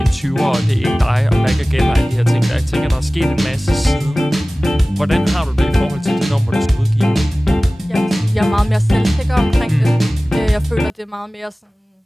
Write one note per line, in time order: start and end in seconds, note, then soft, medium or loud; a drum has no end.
0.06 0.13 F2 medium
0.06 kick medium
0.06 closed hi-hat medium
0.21 0.59 F3 medium
0.21 closed hi-hat soft
0.36 0.46 F3 medium
0.36 0.47 A3 medium
0.36 0.48 C4 medium
0.36 0.48 G4 medium
0.36 snare soft
0.36 closed hi-hat soft
0.53 snare medium
0.53 closed hi-hat medium
0.61 0.76 A2 medium
0.69 closed hi-hat soft
0.77 0.84 F2 medium
0.84 0.94 F3 medium
0.84 0.95 A3 medium
0.84 0.95 C4 medium
0.84 0.96 G4 medium
0.84 closed hi-hat soft
0.93 1.00 F2 medium
1.00 kick medium
1.00 closed hi-hat medium
1.09 1.45 A2 medium
1.16 closed hi-hat soft
1.31 1.41 F3 medium
1.31 1.42 A3 medium
1.31 1.43 C4 medium
1.31 1.43 G4 medium
1.31 kick soft
1.31 closed hi-hat soft
1.47 1.63 D2 medium
1.47 snare medium
1.47 closed hi-hat medium
1.63 1.86 D2 medium
1.63 closed hi-hat soft
1.79 1.89 F3 medium
1.79 1.89 A3 medium
1.79 1.90 C4 medium
1.79 1.90 G4 medium
1.79 kick medium
1.79 closed hi-hat soft
1.89 1.95 B1 medium
1.95 2.03 A#1 loud
1.95 2.05 F3 medium
1.95 2.05 C4 medium
1.95 2.06 D4 medium
1.95 2.06 A#4 medium
1.95 kick medium
1.95 closed hi-hat medium
2.11 2.47 A#2 medium
2.11 closed hi-hat soft
2.26 2.36 F3 medium
2.26 2.37 C4 medium
2.26 2.37 D4 medium
2.26 2.38 A#4 medium
2.26 closed hi-hat soft
2.42 snare medium
2.42 closed hi-hat medium
2.51 2.66 D2 medium
2.58 closed hi-hat soft
2.68 2.75 A#1 medium
2.73 2.84 F3 medium
2.73 2.84 C4 medium
2.73 2.85 D4 medium
2.73 2.85 A#4 medium
2.73 closed hi-hat soft
2.83 2.90 A#1 medium
2.90 kick medium
2.90 closed hi-hat medium
2.99 3.34 D2 medium
3.06 closed hi-hat soft
3.21 3.31 F3 medium
3.21 3.32 C4 medium
3.21 3.32 D4 medium
3.21 3.33 A#4 medium
3.21 closed hi-hat soft
3.37 3.52 G1 medium
3.37 snare medium
3.37 closed hi-hat medium
3.53 3.75 G1 medium
3.53 closed hi-hat soft
3.68 3.78 F3 medium
3.68 3.79 C4 medium
3.68 3.79 D4 medium
3.68 3.80 A#4 medium
3.68 kick medium
3.68 closed hi-hat soft
3.77 3.84 C2 medium
3.84 3.92 D2 medium
3.84 3.95 C4 medium
3.84 3.95 D4 medium
3.84 3.96 A4 medium
3.84 muted clean electric guitar stroke medium
3.84 kick medium
3.84 closed hi-hat medium
4.00 4.36 D3 medium
4.00 closed hi-hat soft
4.16 4.26 F3 medium
4.16 4.26 C4 medium
4.16 4.27 D4 medium
4.16 4.28 A4 medium
4.16 closed hi-hat soft
4.32 snare medium
4.32 closed hi-hat medium
4.40 4.54 F2 medium
4.48 closed hi-hat soft
4.56 4.63 D2 medium
4.63 4.73 F3 medium
4.63 4.74 C4 medium
4.63 4.74 D4 medium
4.63 4.75 A4 medium
4.63 closed hi-hat soft
4.72 4.79 D2 medium
4.79 kick medium
4.79 closed hi-hat medium
4.88 5.24 G2 medium
4.96 closed hi-hat soft
5.11 5.20 F3 medium
5.11 5.21 C4 medium
5.11 5.22 D4 medium
5.11 5.22 A4 medium
5.11 kick soft
5.11 closed hi-hat soft
5.27 5.41 C2 loud
5.27 snare medium
5.27 closed hi-hat medium
5.42 5.65 C2 medium
5.42 closed hi-hat soft
5.58 5.68 F3 medium
5.58 5.69 C4 medium
5.58 5.69 D4 medium
5.58 5.70 A4 medium
5.58 kick medium
5.58 closed hi-hat soft
5.67 5.74 D2 medium
5.73 5.82 F2 medium
5.73 5.83 G3 medium
5.73 5.84 C4 medium
5.73 5.84 F4 medium
5.73 5.85 A4 medium
5.73 kick medium
5.73 closed hi-hat medium
5.90 6.26 F3 medium
5.90 closed hi-hat soft
6.06 6.15 G3 soft
6.06 6.16 C4 soft
6.06 6.17 F4 medium
6.06 snare soft
6.06 closed hi-hat soft
6.10 6.17 A4 medium
6.21 snare medium
6.21 closed hi-hat medium
6.30 6.44 A2 medium
6.37 closed hi-hat soft
6.46 6.53 F2 medium
6.52 6.62 G3 medium
6.52 6.63 C4 medium
6.52 6.64 F4 medium
6.52 6.64 A4 medium
6.52 closed hi-hat soft
6.63 6.69 F2 medium
6.69 kick medium
6.69 closed hi-hat medium
6.78 7.13 A2 medium
6.85 closed hi-hat soft
7.01 7.10 G3 medium
7.01 7.11 C4 medium
7.01 7.12 F4 medium
7.01 7.12 A4 medium
7.01 closed hi-hat soft
7.16 7.31 D2 medium
7.16 snare medium
7.16 closed hi-hat medium
7.31 7.54 D2 medium
7.31 closed hi-hat soft
7.47 7.57 G3 medium
7.47 7.58 C4 medium
7.47 7.58 F4 medium
7.47 7.59 A4 medium
7.47 kick medium
7.47 closed hi-hat soft
7.56 7.63 F2 medium
7.63 7.71 F2 medium
7.63 kick medium
7.63 closed hi-hat medium
7.79 8.15 F3 medium
7.79 closed hi-hat soft
7.94 8.04 G3 medium
7.94 8.05 C4 medium
7.94 8.05 F4 medium
7.94 8.06 A4 medium
7.94 closed hi-hat soft
8.11 snare medium
8.11 closed hi-hat medium
8.20 8.34 A2 medium
8.27 closed hi-hat soft
8.35 8.42 F2 medium
8.40 8.51 G3 medium
8.40 8.52 F4 medium
8.40 8.53 A4 medium
8.40 muted clean electric guitar stroke medium
8.40 closed hi-hat soft
8.52 8.58 F2 medium
8.58 kick medium
8.58 closed hi-hat medium
8.67 9.03 A2 medium
8.74 closed hi-hat soft
8.89 9.00 G3 medium
8.89 9.00 C4 medium
8.89 9.01 F4 medium
8.89 kick medium
8.89 closed hi-hat soft
8.94 9.01 A4 medium
9.05 9.20 D2 loud
9.05 snare medium
9.05 closed hi-hat medium
9.21 9.44 D2 medium
9.21 closed hi-hat soft
9.37 9.47 G3 medium
9.37 9.47 C4 medium
9.37 9.48 F4 medium
9.37 9.48 A4 medium
9.37 kick medium
9.37 closed hi-hat soft
9.47 9.53 F2 medium
9.53 9.61 A#1 medium
9.53 9.63 F3 medium
9.53 9.63 C4 medium
9.53 9.64 D4 medium
9.53 9.64 A#4 medium
9.53 kick medium
9.53 closed hi-hat medium
9.69 10.05 A#2 medium
9.69 closed hi-hat soft
9.85 9.94 F3 medium
9.85 9.95 C4 medium
9.85 9.95 D4 medium
9.85 9.96 A#4 medium
9.85 snare soft
9.85 closed hi-hat soft
10.00 snare medium
10.00 closed hi-hat medium
10.09 10.23 D2 medium
10.16 closed hi-hat medium
10.25 10.32 A#1 medium
10.32 10.41 F3 medium
10.32 10.42 C4 medium
10.32 10.42 D4 medium
10.32 10.43 A#4 medium
10.32 closed hi-hat soft
10.40 10.47 A#1 medium
10.48 kick medium
10.48 closed hi-hat medium
10.56 10.90 D2 medium
10.64 closed hi-hat soft
10.77 10.88 F3 medium
10.77 10.89 C4 medium
10.77 10.89 D4 medium
10.77 10.89 A#4 medium
10.77 closed hi-hat soft